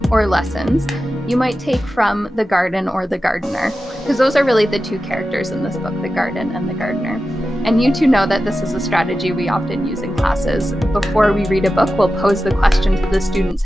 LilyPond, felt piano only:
\new Staff \with { instrumentName = "Felt piano" } { \time 4/4 \key ees \minor \tempo 4 = 142 r1 | r1 | des''4. bes'8 des''8 ees''4. | des''4. bes'2~ bes'8 |
ees''4. ces''8 ees''8 f''4. | ees''4. des''2 ces''8 | des''4. bes'8 des''8 ees''4. | des''4. bes'2~ bes'8 | }